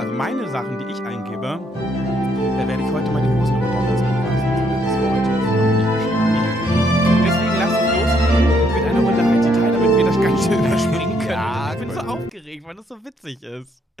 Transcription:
Already playing: F3 A3 D4 A4 D6
0.01 B4
0.11 C5
0.22 D5
0.42 G3 G4 B4 D6
1.09 B3
1.31 A3
1.43 G3
1.54 F3
1.75 C2 C3 E3 G3 C4 E4 G4 G5
1.95 E4 E5
2.05 F4 F5
2.15 G4 G5
2.36 C2 C3 A4 A5
2.57 G4 G5
2.68 C5 C6
2.78 A4 A5
2.99 B1 B2 F3 D4 F4 G4 G5
3.40 A4 A5
3.61 B1 B2 F3 D4 B4 G5 B5
3.81 A4 A5
4.01 F4 F5
4.21 C2 C3 E3 G3 E4 G4 G5
4.42 E4 E5
4.53 F4 F5
4.63 G4 G5
4.83 C2 C3 C4 A4 A5
5.03 G4 G5
5.13 C5 C6
5.23 B4 B5
5.43 A1 A2 E3 A3 A4 A5
5.83 B4 B5
6.04 A1 A2 E3 C4 C5 A5 C6
6.25 D4
6.45 E4
6.65 F1 F2 F3 A3 D5 A5 D6
7.06 A3 F4 C5 C6
7.26 F5 F6
7.46 E5 E6
7.57 D5 D6
7.67 A3 F4 E5 E6
7.86 D2 D3 A#3 F5 A#5 F6
8.07 F5 F6
8.17 E5 E6
8.28 A#3 F4 D5 D6
8.48 C2 C3 A#4 A#5
8.69 A4 A5
8.89 A#3 F4 G4 G5
9.11 A#1 A#2 F3 A#3 D4 F4 F5 D6
9.32 D4 D5
9.43 E4 E5
9.53 F4 F5
9.73 C2 C3 E3 G3 C4 E4 A4 A5 C6
10.16 G4 G5
10.38 F1 F2 A3 F4 F5
11.05 A2
11.27 F2
11.39 G2
11.49 A2
11.69 F1 C3 A3 F4 A4 C5 F5
11.80 C4 F4 C5
11.91 A2 A3 A4 F5
12.01 A#2 C4 F4 A#4 C5
12.12 C3 A3 A4 C5 F5
12.22 C4 F4 C5

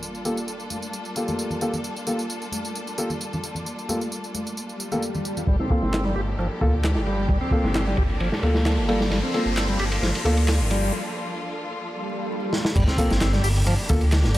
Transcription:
Already playing: G3 A#3 D4 F4 A4
0.03 tambourine
0.15 tambourine
0.25 A#3 F4 G4 A4, tambourine
0.37 tambourine
0.48 tambourine
0.60 tambourine
0.70 tambourine, high conga
0.82 tambourine
0.93 tambourine
1.05 tambourine
1.16 A#3 F4 G4 A4, tambourine
1.28 tambourine, high conga, low conga
1.39 tambourine
1.50 tambourine, low conga
1.61 A#3 F4 G4 A4, tambourine
1.73 tambourine, low conga
1.84 tambourine
1.96 tambourine
2.07 A#3 F4 G4 A4, tambourine
2.19 tambourine
2.30 tambourine
2.42 tambourine
2.52 tambourine, high conga
2.65 tambourine
2.75 tambourine
2.87 tambourine
2.98 A#3 F4 G4 A4, tambourine
3.10 tambourine, low conga
3.21 tambourine
3.33 tambourine, low conga
3.44 tambourine
3.55 tambourine, low conga
3.66 tambourine
3.79 tambourine
3.89 A#3 F4 G4 A4, tambourine, high conga
4.01 tambourine
4.12 tambourine
4.24 tambourine
4.35 tambourine, high conga
4.47 tambourine
4.57 tambourine, swell
4.69 tambourine
4.80 tambourine
4.92 A#3 F4 G4 A4, tambourine, high conga, low conga
5.02 tambourine
5.15 tambourine, low conga
5.25 tambourine
5.37 tambourine, low conga
5.47 G1 F3 G3 A#3 D4 G4 A4, kick, ride, riser
5.60 C4, snare
5.70 A#3 F4 A4, kick
5.82 G1, snare
5.93 snare, clap
6.04 G3, snare
6.16 G1 G4, open hi-hat
6.28 ride
6.38 G1 F3, ride
6.61 D2 A#3 F4 A4, kick, ride
6.74 ride
6.83 snare, clap, ride
6.95 G1, snare
7.06 G3, ride
7.29 G1 G3, kick, ride
7.41 C4
7.51 A#3 F4 A4, kick, ride
7.64 G1, snare
7.75 snare, clap, ride
7.87 G3
7.97 G1 G4, kick, ride
8.09 ride
8.20 G1 F3, ride
8.32 snare
8.43 D2 A#3 F4 A4, ride
8.54 snare
8.66 snare, clap, ride
8.77 G1
8.88 G3 A#3 F4 A4, ride
9.01 snare
9.11 G1 G3 F4, snare, ride
9.23 C4
9.34 A#3 F4 A4, ride
9.46 G1
9.57 snare, clap, ride
9.69 G3
9.79 G1 G4, ride
9.92 ride
10.02 G1 F3, snare, ride
10.15 ride
10.25 D2 A#3 F4 A4, ride
10.37 ride
10.48 snare, clap, ride
10.60 G1
10.71 G3, ride
11.84 swell
12.53 snare
12.65 snare
12.75 G1 F3 G3 A3 A#3 D4 G4, kick, crash, ride, tambourine, sub drop
12.88 C4, snare, tambourine
12.98 A#3 F4 A4, kick, open hi-hat, ride, tambourine
13.10 G1, snare, tambourine
13.21 snare, clap, ride, tambourine
13.33 G3, snare, tambourine
13.43 G1 G4, open hi-hat, tambourine
13.56 ride, tambourine
13.66 G1 F3, ride, tambourine
13.79 tambourine
13.89 D2 A#3 F4 A4, kick, open hi-hat, ride, tambourine
14.01 ride, tambourine
14.12 snare, clap, ride, tambourine
14.23 G1, snare, tambourine
14.34 G3, open hi-hat, ride, tambourine

